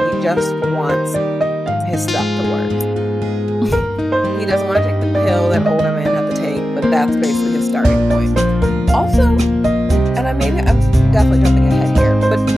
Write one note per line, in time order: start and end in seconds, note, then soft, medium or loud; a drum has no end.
0.00 0.63 D#3 medium
0.00 1.04 D#3 medium
0.00 0.62 A#3 medium
0.00 0.38 D#4 medium
0.00 0.89 D#4 medium
0.00 0.37 A#4 medium
0.00 0.38 C5 medium
0.12 1.15 G3 medium
0.12 1.15 G4 medium
0.37 0.89 D#4 medium
0.37 0.61 A#4 medium
0.37 1.72 A#4 medium
0.62 2.11 D#3 medium
0.62 1.72 A#3 soft
0.62 0.89 A#4 medium
0.89 1.93 D#4 medium
0.89 1.41 D#4 medium
0.89 1.16 C5 medium
1.14 1.73 G3 medium
1.14 1.73 G4 medium
1.14 1.41 D5 medium
1.41 1.93 D#4 soft
1.41 1.67 D#5 medium
1.66 2.69 G#2 medium
1.66 3.73 F3 medium
1.66 3.43 F5 medium
1.93 2.44 D#4 medium
1.93 2.08 D#4 medium
2.08 2.95 F4 soft
2.19 3.21 G#3 medium
2.19 3.20 G#4 medium
2.44 2.96 D#4 medium
2.44 3.79 G#4 medium
2.70 3.72 G#2 medium
2.70 3.73 B3 medium
2.96 3.48 D#4 medium
2.96 3.79 F4 medium
3.22 3.79 G#3 medium
3.22 3.79 G#4 medium
3.48 3.99 D#4 soft
3.72 4.75 G2 medium
3.72 4.76 A#3 medium
3.72 4.14 A#4 medium
3.99 5.02 D#4 medium
3.99 4.50 D#4 medium
4.12 4.51 C5 medium
4.24 5.27 G3 medium
4.24 5.26 G4 medium
4.49 5.00 D#4 medium
4.49 5.59 G4 medium
4.49 4.73 D5 medium
4.75 5.59 G2 medium
4.75 5.16 D#5 loud
5.01 5.59 D#4 medium
5.15 5.68 D5 loud
5.27 5.53 G3 medium
5.27 5.59 G4 medium
5.53 5.78 D#3 medium
5.53 5.79 G#3 medium
5.66 5.77 D#5 medium
5.79 6.82 D#3 medium
5.79 6.82 G#3 medium
5.79 6.03 D#5 medium
6.05 6.56 C4 soft
6.05 6.88 D#4 medium
6.05 6.85 D5 loud
6.31 6.88 C4 medium
6.31 6.88 G#4 medium
6.57 6.88 C4 soft
6.57 7.38 A#4 medium
6.82 7.84 F3 medium
6.82 8.37 A#3 medium
6.82 7.55 C5 medium
7.08 7.58 C4 medium
7.08 7.23 D#4 medium
7.23 7.91 F4 soft
7.34 7.91 C4 medium
7.34 8.61 F4 medium
7.59 7.91 C4 medium
7.82 8.58 A#1 loud
7.82 8.87 A#2 medium
7.82 9.90 F3 medium
7.82 9.85 A#3 medium
7.82 9.86 D4 medium
7.82 9.87 F4 medium
7.82 8.09 D5 medium
7.82 kick loud
7.82 crash medium
7.87 9.88 D5 medium
8.10 9.13 D4 medium
8.10 8.16 D5 medium
8.10 shaker soft
8.26 shaker soft
8.36 9.39 F3 medium
8.36 8.86 A#3 medium
8.36 8.63 C5 medium
8.36 cross-stick medium
8.36 shaker medium
8.62 8.83 D2 medium
8.62 9.63 F4 medium
8.62 8.88 A#4 medium
8.62 kick medium
8.62 shaker soft
8.87 9.09 F2 medium
8.87 9.96 A#2 medium
8.87 9.37 A#3 medium
8.87 9.67 F5 medium
8.87 kick medium
8.87 shaker medium
9.13 9.56 D2 medium
9.13 9.96 A#3 medium
9.13 kick medium
9.13 shaker medium
9.38 9.97 F3 medium
9.38 9.96 A#3 soft
9.38 cross-stick loud
9.38 shaker medium
9.64 9.86 A#1 medium
9.64 9.96 F4 medium
9.64 11.66 D#5 medium
9.64 shaker soft
9.89 10.64 C2 medium
9.89 10.93 C3 medium
9.89 11.96 G3 medium
9.89 11.91 C4 medium
9.89 11.92 D#4 medium
9.89 11.93 G4 medium
9.89 kick loud
9.89 shaker medium
9.93 11.93 D#5 medium
10.04 cross-stick soft
10.15 11.18 D#4 medium
10.15 shaker soft
10.41 11.45 G3 medium
10.41 10.93 C4 medium
10.41 cross-stick medium
10.41 shaker medium
10.67 10.88 G#1 medium
10.67 11.69 G4 medium
10.67 kick medium
10.67 shaker soft
10.81 shaker medium
10.93 11.14 G1 medium
10.93 12.02 C3 medium
10.93 11.44 C4 medium
10.93 kick medium
10.93 shaker medium
11.19 11.61 C2 medium
11.19 12.57 C4 medium
11.19 12.21 D#4 medium
11.19 kick medium
11.19 shaker medium
11.33 shaker soft
11.44 12.02 G3 medium
11.44 11.95 C4 medium
11.44 11.69 F5 medium
11.44 cross-stick loud
11.44 shaker medium
11.70 11.91 G1 medium
11.70 12.57 D#4 medium
11.70 12.02 G4 medium
11.70 11.94 G5 medium
11.70 shaker soft
11.86 shaker soft
11.93 12.57 G#1 medium
11.93 12.57 G#2 medium
11.93 12.02 B3 soft
11.93 12.46 C4 medium
11.93 12.57 D#4 medium
11.93 12.57 G#4 medium
11.93 12.57 D#5 medium
11.93 kick loud
11.93 shaker medium
11.98 12.57 C4 medium
11.98 12.21 C5 medium
12.21 12.57 D#4 medium
12.21 12.57 C5 medium
12.21 shaker soft
12.37 shaker soft
12.47 12.57 G#3 medium
12.47 12.57 C4 medium
12.47 cross-stick medium
12.47 shaker medium